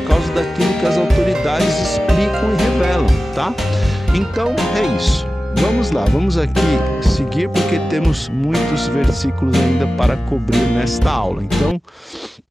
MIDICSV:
0, 0, Header, 1, 7, 480
1, 0, Start_track
1, 0, Key_signature, -3, "minor"
1, 0, Tempo, 495868
1, 109, Time_signature, 4, 2, 24, 8
1, 11339, End_track
2, 0, Start_track
2, 0, Title_t, "Resonator guitar played with a steel bar"
2, 0, Program_c, 0, 25
2, 353, Note_on_c, 0, 67, 90
2, 584, Note_off_c, 0, 67, 0
2, 587, Note_on_c, 0, 70, 88
2, 821, Note_off_c, 0, 70, 0
2, 823, Note_on_c, 0, 75, 112
2, 1059, Note_off_c, 0, 75, 0
2, 1070, Note_on_c, 0, 74, 90
2, 1303, Note_off_c, 0, 74, 0
2, 1305, Note_on_c, 0, 72, 103
2, 1540, Note_off_c, 0, 72, 0
2, 1551, Note_on_c, 0, 75, 96
2, 1783, Note_off_c, 0, 75, 0
2, 1788, Note_on_c, 0, 74, 88
2, 2020, Note_off_c, 0, 74, 0
2, 2024, Note_on_c, 0, 75, 96
2, 2255, Note_off_c, 0, 75, 0
2, 2259, Note_on_c, 0, 77, 97
2, 2497, Note_off_c, 0, 77, 0
2, 2504, Note_on_c, 0, 80, 114
2, 2737, Note_off_c, 0, 80, 0
2, 2741, Note_on_c, 0, 78, 118
2, 2977, Note_off_c, 0, 78, 0
2, 2981, Note_on_c, 0, 79, 88
2, 3431, Note_off_c, 0, 79, 0
2, 3951, Note_on_c, 0, 65, 78
2, 4067, Note_off_c, 0, 65, 0
2, 4075, Note_on_c, 0, 70, 83
2, 4189, Note_off_c, 0, 70, 0
2, 4195, Note_on_c, 0, 72, 81
2, 4309, Note_off_c, 0, 72, 0
2, 4316, Note_on_c, 0, 75, 76
2, 4429, Note_off_c, 0, 75, 0
2, 4438, Note_on_c, 0, 82, 79
2, 4667, Note_off_c, 0, 82, 0
2, 4683, Note_on_c, 0, 80, 105
2, 5608, Note_off_c, 0, 80, 0
2, 11339, End_track
3, 0, Start_track
3, 0, Title_t, "Grand piano"
3, 0, Program_c, 1, 0
3, 577, Note_on_c, 1, 67, 76
3, 585, Note_on_c, 1, 70, 71
3, 588, Note_on_c, 1, 75, 83
3, 1007, Note_off_c, 1, 67, 0
3, 1012, Note_off_c, 1, 70, 0
3, 1013, Note_off_c, 1, 75, 0
3, 1537, Note_on_c, 1, 67, 73
3, 1543, Note_on_c, 1, 70, 65
3, 1549, Note_on_c, 1, 75, 84
3, 1968, Note_off_c, 1, 67, 0
3, 1971, Note_off_c, 1, 70, 0
3, 1974, Note_off_c, 1, 75, 0
3, 2493, Note_on_c, 1, 67, 82
3, 2499, Note_on_c, 1, 72, 77
3, 2507, Note_on_c, 1, 75, 92
3, 2926, Note_off_c, 1, 67, 0
3, 2929, Note_off_c, 1, 72, 0
3, 2933, Note_off_c, 1, 75, 0
3, 3460, Note_on_c, 1, 67, 75
3, 3466, Note_on_c, 1, 72, 73
3, 3471, Note_on_c, 1, 75, 82
3, 3889, Note_off_c, 1, 67, 0
3, 3892, Note_off_c, 1, 72, 0
3, 3895, Note_off_c, 1, 75, 0
3, 4423, Note_on_c, 1, 68, 85
3, 4431, Note_on_c, 1, 72, 79
3, 4436, Note_on_c, 1, 77, 99
3, 4851, Note_off_c, 1, 68, 0
3, 4855, Note_off_c, 1, 72, 0
3, 4857, Note_off_c, 1, 77, 0
3, 5384, Note_on_c, 1, 68, 83
3, 5392, Note_on_c, 1, 72, 74
3, 5397, Note_on_c, 1, 79, 94
3, 5812, Note_off_c, 1, 68, 0
3, 5816, Note_off_c, 1, 72, 0
3, 5819, Note_off_c, 1, 79, 0
3, 6345, Note_on_c, 1, 67, 88
3, 6350, Note_on_c, 1, 72, 83
3, 6357, Note_on_c, 1, 75, 101
3, 6772, Note_off_c, 1, 67, 0
3, 6775, Note_off_c, 1, 72, 0
3, 6779, Note_off_c, 1, 75, 0
3, 7072, Note_on_c, 1, 79, 74
3, 7295, Note_off_c, 1, 79, 0
3, 7297, Note_on_c, 1, 67, 86
3, 7305, Note_on_c, 1, 72, 77
3, 7305, Note_on_c, 1, 77, 99
3, 7547, Note_on_c, 1, 75, 62
3, 7729, Note_off_c, 1, 67, 0
3, 7733, Note_off_c, 1, 72, 0
3, 7736, Note_off_c, 1, 77, 0
3, 7772, Note_off_c, 1, 75, 0
3, 8254, Note_on_c, 1, 70, 89
3, 8259, Note_on_c, 1, 74, 82
3, 8266, Note_on_c, 1, 77, 102
3, 8687, Note_off_c, 1, 70, 0
3, 8689, Note_off_c, 1, 74, 0
3, 8693, Note_off_c, 1, 77, 0
3, 9221, Note_on_c, 1, 70, 86
3, 9229, Note_on_c, 1, 74, 76
3, 9234, Note_on_c, 1, 77, 100
3, 9650, Note_off_c, 1, 70, 0
3, 9654, Note_off_c, 1, 74, 0
3, 9656, Note_off_c, 1, 77, 0
3, 10171, Note_on_c, 1, 70, 89
3, 10180, Note_on_c, 1, 74, 81
3, 10185, Note_on_c, 1, 77, 100
3, 10604, Note_off_c, 1, 70, 0
3, 10609, Note_off_c, 1, 74, 0
3, 10611, Note_off_c, 1, 77, 0
3, 11135, Note_on_c, 1, 70, 83
3, 11143, Note_on_c, 1, 74, 78
3, 11149, Note_on_c, 1, 80, 91
3, 11339, Note_off_c, 1, 70, 0
3, 11339, Note_off_c, 1, 74, 0
3, 11339, Note_off_c, 1, 80, 0
3, 11339, End_track
4, 0, Start_track
4, 0, Title_t, "Pedal steel guitar"
4, 0, Program_c, 2, 26
4, 106, Note_on_c, 2, 67, 73
4, 116, Note_on_c, 2, 72, 72
4, 122, Note_on_c, 2, 75, 76
4, 358, Note_off_c, 2, 72, 0
4, 358, Note_on_c, 2, 70, 72
4, 2008, Note_off_c, 2, 67, 0
4, 2013, Note_off_c, 2, 70, 0
4, 2016, Note_off_c, 2, 75, 0
4, 2019, Note_on_c, 2, 67, 78
4, 2035, Note_on_c, 2, 72, 76
4, 2041, Note_on_c, 2, 75, 72
4, 3925, Note_off_c, 2, 67, 0
4, 3933, Note_off_c, 2, 72, 0
4, 3936, Note_off_c, 2, 75, 0
4, 4433, Note_on_c, 2, 68, 72
4, 4444, Note_on_c, 2, 72, 69
4, 4450, Note_on_c, 2, 75, 66
4, 4692, Note_off_c, 2, 75, 0
4, 4692, Note_on_c, 2, 77, 66
4, 5858, Note_off_c, 2, 68, 0
4, 5863, Note_off_c, 2, 72, 0
4, 5866, Note_off_c, 2, 77, 0
4, 6354, Note_on_c, 2, 67, 70
4, 6368, Note_on_c, 2, 72, 67
4, 6376, Note_on_c, 2, 77, 68
4, 6618, Note_off_c, 2, 77, 0
4, 6618, Note_on_c, 2, 75, 68
4, 7778, Note_off_c, 2, 67, 0
4, 7786, Note_off_c, 2, 72, 0
4, 7788, Note_off_c, 2, 75, 0
4, 8268, Note_on_c, 2, 70, 72
4, 8275, Note_on_c, 2, 74, 72
4, 8288, Note_on_c, 2, 75, 70
4, 8530, Note_off_c, 2, 75, 0
4, 8530, Note_on_c, 2, 77, 70
4, 11339, Note_off_c, 2, 70, 0
4, 11339, Note_off_c, 2, 74, 0
4, 11339, Note_off_c, 2, 77, 0
4, 11339, End_track
5, 0, Start_track
5, 0, Title_t, "Steel-string acoustic guitar"
5, 0, Program_c, 3, 25
5, 102, Note_on_c, 3, 51, 87
5, 578, Note_on_c, 3, 55, 90
5, 583, Note_on_c, 3, 58, 97
5, 592, Note_on_c, 3, 63, 90
5, 595, Note_on_c, 3, 67, 100
5, 1017, Note_off_c, 3, 51, 0
5, 1040, Note_off_c, 3, 55, 0
5, 1042, Note_off_c, 3, 58, 0
5, 1046, Note_off_c, 3, 63, 0
5, 1048, Note_off_c, 3, 67, 0
5, 1065, Note_on_c, 3, 46, 89
5, 1543, Note_on_c, 3, 55, 92
5, 1547, Note_on_c, 3, 58, 96
5, 1554, Note_on_c, 3, 63, 98
5, 1562, Note_on_c, 3, 67, 100
5, 1979, Note_off_c, 3, 46, 0
5, 2002, Note_off_c, 3, 55, 0
5, 2004, Note_off_c, 3, 58, 0
5, 2008, Note_off_c, 3, 63, 0
5, 2012, Note_off_c, 3, 67, 0
5, 2023, Note_on_c, 3, 48, 94
5, 2503, Note_on_c, 3, 51, 95
5, 2510, Note_on_c, 3, 55, 93
5, 2518, Note_on_c, 3, 60, 100
5, 2521, Note_on_c, 3, 67, 100
5, 2938, Note_off_c, 3, 48, 0
5, 2962, Note_off_c, 3, 51, 0
5, 2965, Note_off_c, 3, 55, 0
5, 2969, Note_off_c, 3, 60, 0
5, 2971, Note_off_c, 3, 67, 0
5, 2985, Note_on_c, 3, 44, 92
5, 3443, Note_off_c, 3, 44, 0
5, 3470, Note_on_c, 3, 43, 93
5, 3926, Note_off_c, 3, 43, 0
5, 3948, Note_on_c, 3, 41, 88
5, 4430, Note_on_c, 3, 53, 90
5, 4440, Note_on_c, 3, 56, 82
5, 4444, Note_on_c, 3, 60, 89
5, 4449, Note_on_c, 3, 65, 95
5, 4861, Note_off_c, 3, 41, 0
5, 4886, Note_off_c, 3, 53, 0
5, 4891, Note_off_c, 3, 56, 0
5, 4893, Note_off_c, 3, 60, 0
5, 4896, Note_off_c, 3, 65, 0
5, 4911, Note_on_c, 3, 48, 84
5, 5382, Note_on_c, 3, 53, 85
5, 5394, Note_on_c, 3, 56, 96
5, 5400, Note_on_c, 3, 60, 90
5, 5406, Note_on_c, 3, 65, 86
5, 5823, Note_off_c, 3, 48, 0
5, 5842, Note_off_c, 3, 53, 0
5, 5848, Note_off_c, 3, 56, 0
5, 5851, Note_off_c, 3, 60, 0
5, 5854, Note_off_c, 3, 65, 0
5, 5869, Note_on_c, 3, 48, 96
5, 6342, Note_on_c, 3, 51, 92
5, 6352, Note_on_c, 3, 55, 86
5, 6360, Note_on_c, 3, 60, 102
5, 6362, Note_on_c, 3, 67, 91
5, 6782, Note_off_c, 3, 48, 0
5, 6803, Note_off_c, 3, 51, 0
5, 6807, Note_off_c, 3, 55, 0
5, 6811, Note_off_c, 3, 60, 0
5, 6812, Note_off_c, 3, 67, 0
5, 6833, Note_on_c, 3, 43, 89
5, 7301, Note_on_c, 3, 51, 91
5, 7312, Note_on_c, 3, 55, 82
5, 7318, Note_on_c, 3, 60, 89
5, 7325, Note_on_c, 3, 67, 105
5, 7744, Note_off_c, 3, 43, 0
5, 7762, Note_off_c, 3, 51, 0
5, 7767, Note_off_c, 3, 55, 0
5, 7770, Note_off_c, 3, 60, 0
5, 7774, Note_off_c, 3, 67, 0
5, 7791, Note_on_c, 3, 46, 87
5, 8271, Note_on_c, 3, 53, 89
5, 8280, Note_on_c, 3, 58, 88
5, 8287, Note_on_c, 3, 62, 98
5, 8293, Note_on_c, 3, 65, 100
5, 8703, Note_off_c, 3, 46, 0
5, 8726, Note_off_c, 3, 53, 0
5, 8731, Note_off_c, 3, 58, 0
5, 8735, Note_off_c, 3, 62, 0
5, 8737, Note_off_c, 3, 65, 0
5, 8752, Note_on_c, 3, 41, 83
5, 9225, Note_on_c, 3, 53, 93
5, 9236, Note_on_c, 3, 58, 87
5, 9240, Note_on_c, 3, 62, 100
5, 9251, Note_on_c, 3, 65, 98
5, 9662, Note_off_c, 3, 41, 0
5, 9683, Note_off_c, 3, 53, 0
5, 9689, Note_off_c, 3, 58, 0
5, 9690, Note_off_c, 3, 62, 0
5, 9696, Note_off_c, 3, 65, 0
5, 9716, Note_on_c, 3, 46, 88
5, 10184, Note_on_c, 3, 53, 85
5, 10194, Note_on_c, 3, 58, 92
5, 10201, Note_on_c, 3, 62, 93
5, 10205, Note_on_c, 3, 65, 93
5, 10623, Note_off_c, 3, 46, 0
5, 10642, Note_off_c, 3, 53, 0
5, 10647, Note_off_c, 3, 58, 0
5, 10650, Note_off_c, 3, 62, 0
5, 10652, Note_off_c, 3, 65, 0
5, 10662, Note_on_c, 3, 41, 91
5, 11135, Note_on_c, 3, 53, 84
5, 11147, Note_on_c, 3, 58, 87
5, 11152, Note_on_c, 3, 62, 94
5, 11154, Note_on_c, 3, 65, 95
5, 11339, Note_off_c, 3, 41, 0
5, 11339, Note_off_c, 3, 53, 0
5, 11339, Note_off_c, 3, 58, 0
5, 11339, Note_off_c, 3, 62, 0
5, 11339, Note_off_c, 3, 65, 0
5, 11339, End_track
6, 0, Start_track
6, 0, Title_t, "Upright bass"
6, 0, Program_c, 4, 32
6, 109, Note_on_c, 4, 39, 96
6, 879, Note_off_c, 4, 39, 0
6, 1069, Note_on_c, 4, 34, 84
6, 1839, Note_off_c, 4, 34, 0
6, 2023, Note_on_c, 4, 36, 92
6, 2411, Note_off_c, 4, 36, 0
6, 2504, Note_on_c, 4, 36, 98
6, 2914, Note_off_c, 4, 36, 0
6, 2983, Note_on_c, 4, 38, 84
6, 3394, Note_off_c, 4, 38, 0
6, 3470, Note_on_c, 4, 39, 92
6, 3878, Note_off_c, 4, 39, 0
6, 3950, Note_on_c, 4, 29, 82
6, 4720, Note_off_c, 4, 29, 0
6, 4913, Note_on_c, 4, 36, 84
6, 5682, Note_off_c, 4, 36, 0
6, 5872, Note_on_c, 4, 36, 94
6, 6642, Note_off_c, 4, 36, 0
6, 6832, Note_on_c, 4, 43, 84
6, 7602, Note_off_c, 4, 43, 0
6, 7792, Note_on_c, 4, 34, 90
6, 8561, Note_off_c, 4, 34, 0
6, 8751, Note_on_c, 4, 41, 83
6, 9521, Note_off_c, 4, 41, 0
6, 9707, Note_on_c, 4, 34, 90
6, 10477, Note_off_c, 4, 34, 0
6, 10664, Note_on_c, 4, 32, 81
6, 11073, Note_off_c, 4, 32, 0
6, 11142, Note_on_c, 4, 31, 89
6, 11339, Note_off_c, 4, 31, 0
6, 11339, End_track
7, 0, Start_track
7, 0, Title_t, "Drums"
7, 110, Note_on_c, 9, 36, 106
7, 110, Note_on_c, 9, 51, 90
7, 207, Note_off_c, 9, 36, 0
7, 207, Note_off_c, 9, 51, 0
7, 348, Note_on_c, 9, 51, 68
7, 445, Note_off_c, 9, 51, 0
7, 586, Note_on_c, 9, 38, 111
7, 586, Note_on_c, 9, 51, 89
7, 683, Note_off_c, 9, 38, 0
7, 683, Note_off_c, 9, 51, 0
7, 827, Note_on_c, 9, 51, 64
7, 924, Note_off_c, 9, 51, 0
7, 1066, Note_on_c, 9, 51, 89
7, 1067, Note_on_c, 9, 36, 116
7, 1162, Note_off_c, 9, 51, 0
7, 1164, Note_off_c, 9, 36, 0
7, 1307, Note_on_c, 9, 51, 71
7, 1404, Note_off_c, 9, 51, 0
7, 1543, Note_on_c, 9, 38, 113
7, 1543, Note_on_c, 9, 51, 85
7, 1640, Note_off_c, 9, 38, 0
7, 1640, Note_off_c, 9, 51, 0
7, 1785, Note_on_c, 9, 51, 69
7, 1881, Note_off_c, 9, 51, 0
7, 2021, Note_on_c, 9, 51, 85
7, 2024, Note_on_c, 9, 36, 108
7, 2118, Note_off_c, 9, 51, 0
7, 2121, Note_off_c, 9, 36, 0
7, 2263, Note_on_c, 9, 51, 62
7, 2360, Note_off_c, 9, 51, 0
7, 2502, Note_on_c, 9, 38, 105
7, 2502, Note_on_c, 9, 51, 81
7, 2599, Note_off_c, 9, 38, 0
7, 2599, Note_off_c, 9, 51, 0
7, 2741, Note_on_c, 9, 51, 57
7, 2838, Note_off_c, 9, 51, 0
7, 2978, Note_on_c, 9, 51, 85
7, 2983, Note_on_c, 9, 36, 113
7, 3075, Note_off_c, 9, 51, 0
7, 3080, Note_off_c, 9, 36, 0
7, 3222, Note_on_c, 9, 51, 72
7, 3319, Note_off_c, 9, 51, 0
7, 3464, Note_on_c, 9, 38, 116
7, 3464, Note_on_c, 9, 51, 84
7, 3560, Note_off_c, 9, 38, 0
7, 3560, Note_off_c, 9, 51, 0
7, 3705, Note_on_c, 9, 51, 74
7, 3707, Note_on_c, 9, 36, 86
7, 3802, Note_off_c, 9, 51, 0
7, 3804, Note_off_c, 9, 36, 0
7, 3946, Note_on_c, 9, 46, 49
7, 3948, Note_on_c, 9, 36, 103
7, 4043, Note_off_c, 9, 46, 0
7, 4045, Note_off_c, 9, 36, 0
7, 4427, Note_on_c, 9, 38, 110
7, 4427, Note_on_c, 9, 46, 52
7, 4524, Note_off_c, 9, 38, 0
7, 4524, Note_off_c, 9, 46, 0
7, 4910, Note_on_c, 9, 46, 50
7, 4911, Note_on_c, 9, 36, 112
7, 5007, Note_off_c, 9, 46, 0
7, 5008, Note_off_c, 9, 36, 0
7, 5388, Note_on_c, 9, 38, 102
7, 5485, Note_off_c, 9, 38, 0
7, 5867, Note_on_c, 9, 46, 44
7, 5871, Note_on_c, 9, 36, 99
7, 5964, Note_off_c, 9, 46, 0
7, 5968, Note_off_c, 9, 36, 0
7, 6352, Note_on_c, 9, 38, 110
7, 6448, Note_off_c, 9, 38, 0
7, 6831, Note_on_c, 9, 46, 54
7, 6832, Note_on_c, 9, 36, 111
7, 6928, Note_off_c, 9, 36, 0
7, 6928, Note_off_c, 9, 46, 0
7, 7310, Note_on_c, 9, 38, 112
7, 7407, Note_off_c, 9, 38, 0
7, 7789, Note_on_c, 9, 46, 51
7, 7790, Note_on_c, 9, 36, 103
7, 7886, Note_off_c, 9, 46, 0
7, 7887, Note_off_c, 9, 36, 0
7, 8271, Note_on_c, 9, 38, 104
7, 8271, Note_on_c, 9, 46, 51
7, 8368, Note_off_c, 9, 38, 0
7, 8368, Note_off_c, 9, 46, 0
7, 8749, Note_on_c, 9, 36, 106
7, 8750, Note_on_c, 9, 46, 51
7, 8846, Note_off_c, 9, 36, 0
7, 8846, Note_off_c, 9, 46, 0
7, 9230, Note_on_c, 9, 38, 109
7, 9327, Note_off_c, 9, 38, 0
7, 9708, Note_on_c, 9, 36, 104
7, 9709, Note_on_c, 9, 46, 44
7, 9805, Note_off_c, 9, 36, 0
7, 9806, Note_off_c, 9, 46, 0
7, 10187, Note_on_c, 9, 38, 116
7, 10187, Note_on_c, 9, 46, 49
7, 10283, Note_off_c, 9, 38, 0
7, 10283, Note_off_c, 9, 46, 0
7, 10663, Note_on_c, 9, 46, 50
7, 10665, Note_on_c, 9, 36, 109
7, 10760, Note_off_c, 9, 46, 0
7, 10762, Note_off_c, 9, 36, 0
7, 11147, Note_on_c, 9, 38, 106
7, 11244, Note_off_c, 9, 38, 0
7, 11339, End_track
0, 0, End_of_file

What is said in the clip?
causa daquilo que as autoridades explicam e revelam, tá? Então é isso. Vamos lá, vamos aqui seguir porque temos muitos versículos ainda para cobrir nesta aula. Então,